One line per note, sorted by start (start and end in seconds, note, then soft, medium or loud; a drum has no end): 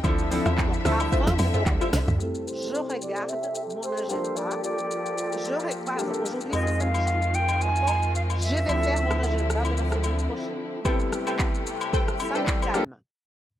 0.04 0.40 D2 loud
0.04 2.18 D3 medium
0.04 0.26 F3 medium
0.04 2.18 C4 medium
0.04 0.26 C4 medium
0.04 0.27 D4 medium
0.04 0.27 E4 medium
0.04 0.42 F4 loud
0.04 0.27 A4 loud
0.04 0.42 C5 medium
0.04 2.18 E5 medium
0.04 0.43 E5 loud
0.04 kick loud
0.04 high agogo medium
0.04 shaker medium
0.18 shaker medium
0.30 0.75 F3 medium
0.30 0.76 C4 medium
0.30 0.76 D4 medium
0.30 0.76 E4 medium
0.30 0.77 A4 loud
0.30 open hi-hat medium
0.30 shaker medium
0.46 0.79 E2 medium
0.46 0.82 F4 medium
0.46 0.82 C5 medium
0.46 0.82 E5 medium
0.46 cross-stick medium
0.46 high agogo medium
0.46 shaker medium
0.58 kick loud
0.58 clap medium
0.58 shaker medium
0.73 shaker medium
0.85 1.08 D2 loud
0.85 1.72 F3 medium
0.85 1.72 C4 medium
0.85 1.73 D4 medium
0.85 1.73 E4 medium
0.85 1.10 F4 medium
0.85 1.73 A4 loud
0.85 1.10 C5 medium
0.85 1.10 E5 medium
0.85 cross-stick loud
0.85 open hi-hat medium
0.85 shaker loud
1.00 high agogo medium
1.00 shaker medium
1.12 1.25 F4 loud
1.12 1.25 C5 medium
1.12 1.25 E5 loud
1.12 kick loud
1.12 shaker medium
1.27 1.38 E2 loud
1.27 cross-stick medium
1.27 snare medium
1.27 shaker medium
1.39 1.52 F2 loud
1.39 open hi-hat medium
1.39 high agogo medium
1.39 shaker loud
1.54 1.64 F4 medium
1.54 1.64 C5 medium
1.54 1.65 E5 medium
1.54 mid tom medium
1.54 shaker medium
1.66 1.79 D2 medium
1.66 kick loud
1.66 clap loud
1.66 low woodblock medium
1.66 shaker medium
1.81 1.91 F4 medium
1.81 1.91 C5 medium
1.81 1.92 E5 medium
1.81 high agogo medium
1.81 shaker medium
1.93 2.06 C2 medium
1.93 cross-stick loud
1.93 snare medium
1.93 open hi-hat medium
1.93 shaker loud
2.08 2.19 D2 medium
2.08 mid tom loud
2.08 shaker medium
2.18 4.08 C3 medium
2.18 4.05 G3 medium
2.18 4.05 A3 medium
2.18 4.08 C4 medium
2.18 4.06 C4 medium
2.18 6.49 G4 medium
2.18 6.49 A4 medium
2.18 2.50 A4 medium
2.18 shaker medium
2.23 4.07 E4 medium
2.23 2.29 G4 medium
2.30 4.11 A4 medium
2.35 shaker medium
2.48 3.02 C5 loud
2.48 shaker medium
2.62 shaker soft
2.75 shaker medium
2.90 shaker soft
3.02 3.31 D5 loud
3.02 shaker medium
3.16 shaker soft
3.29 3.56 E5 loud
3.29 shaker medium
3.43 shaker soft
3.55 3.62 E5 medium
3.55 shaker medium
3.70 shaker soft
3.83 4.08 C5 medium
3.83 shaker medium
3.97 shaker medium
4.08 6.50 F3 medium
4.08 5.94 G3 medium
4.08 5.95 A#3 medium
4.08 6.50 A#3 medium
4.08 5.95 D4 medium
4.08 4.39 C5 medium
4.08 shaker medium
4.12 5.96 F4 medium
4.12 5.97 A4 medium
4.24 shaker medium
4.37 4.64 D5 loud
4.37 shaker medium
4.51 shaker medium
4.64 5.68 D5 medium
4.64 shaker medium
4.78 shaker soft
4.91 shaker medium
5.06 shaker soft
5.18 shaker medium
5.32 shaker medium
5.45 shaker medium
5.60 shaker soft
5.71 shaker medium
5.86 shaker soft
5.98 6.53 G3 medium
5.98 6.53 A#3 medium
5.98 6.53 D4 medium
5.98 6.54 F4 medium
5.98 6.07 G4 medium
5.98 shaker medium
6.08 6.57 A4 medium
6.14 shaker medium
6.26 shaker medium
6.41 shaker medium
6.51 8.65 F2 medium
6.51 8.67 D#3 medium
6.51 8.67 F3 medium
6.51 8.64 G#3 medium
6.51 8.67 G#3 medium
6.51 8.65 C4 medium
6.51 8.65 D#4 medium
6.51 8.67 F4 medium
6.51 6.82 D#5 medium
6.51 high agogo medium
6.51 shaker medium
6.55 8.66 F4 medium
6.55 6.62 G4 medium
6.63 8.70 G#4 medium
6.67 shaker medium
6.80 7.36 F5 loud
6.80 shaker medium
6.94 high agogo medium
6.94 shaker soft
7.07 low woodblock medium
7.07 shaker medium
7.22 shaker soft
7.34 7.63 G5 loud
7.34 shaker medium
7.49 high agogo medium
7.49 shaker soft
7.61 8.15 G#5 loud
7.61 shaker medium
7.76 shaker soft
7.87 high agogo medium
7.87 shaker medium
8.03 shaker soft
8.15 8.22 F5 medium
8.15 shaker medium
8.30 high agogo medium
8.30 shaker medium
8.42 9.47 E5 medium
8.42 shaker medium
8.57 shaker soft
8.67 10.28 D2 medium
8.67 10.83 D3 medium
8.67 10.80 F3 medium
8.67 10.83 F3 medium
8.67 10.81 C4 medium
8.67 10.83 C4 medium
8.67 10.82 D4 medium
8.67 10.83 E4 medium
8.67 high agogo medium
8.67 shaker medium
8.71 10.82 E4 medium
8.71 8.78 G4 medium
8.79 10.86 A4 medium
8.83 shaker soft
8.96 shaker medium
9.11 cross-stick medium
9.11 high agogo medium
9.11 shaker soft
9.23 low woodblock medium
9.23 shaker medium
9.38 shaker soft
9.50 cross-stick medium
9.50 shaker medium
9.65 high agogo medium
9.65 shaker soft
9.77 shaker medium
9.92 cross-stick medium
9.92 shaker soft
10.04 high agogo medium
10.04 shaker medium
10.19 shaker soft
10.85 12.73 C3 medium
10.85 11.72 G3 medium
10.85 12.85 G3 medium
10.85 12.73 A3 medium
10.85 11.72 B3 medium
10.85 11.73 C4 medium
10.85 11.73 E4 medium
10.85 12.85 G4 medium
10.85 10.98 A4 loud
10.85 11.73 A4 loud
10.85 10.98 B4 medium
10.85 10.98 C5 medium
10.85 10.98 G5 loud
10.85 kick loud
10.85 high agogo medium
10.85 shaker medium
10.99 shaker medium
11.13 cross-stick medium
11.13 shaker medium
11.27 11.37 A4 medium
11.27 11.37 B4 medium
11.27 11.37 C5 medium
11.27 11.38 G5 medium
11.27 high agogo medium
11.27 shaker medium
11.39 kick loud
11.39 clap medium
11.39 low woodblock medium
11.39 shaker medium
11.54 shaker soft
11.67 shaker medium
11.81 high agogo medium
11.81 shaker medium
11.93 12.32 A4 medium
11.93 12.32 B4 medium
11.93 12.32 C5 medium
11.93 12.32 G5 loud
11.93 kick loud
11.93 shaker medium
12.08 cross-stick medium
12.08 shaker soft
12.20 12.35 E4 medium
12.20 12.35 A4 medium
12.20 high agogo medium
12.20 shaker medium
12.35 12.45 A4 medium
12.35 12.62 A4 medium
12.35 12.45 B4 medium
12.35 12.46 C5 medium
12.35 12.61 D5 medium
12.35 12.46 G5 medium
12.35 shaker soft
12.48 kick loud
12.48 clap loud
12.48 shaker medium
12.62 12.85 G4 medium
12.62 12.85 C5 medium
12.62 high agogo medium
12.62 shaker medium
12.74 12.85 A#2 medium
12.74 12.85 G3 medium
12.74 12.85 A#3 medium
12.74 12.85 D4 medium
12.74 12.85 F4 medium
12.74 12.85 A4 loud
12.74 cross-stick loud
12.74 shaker medium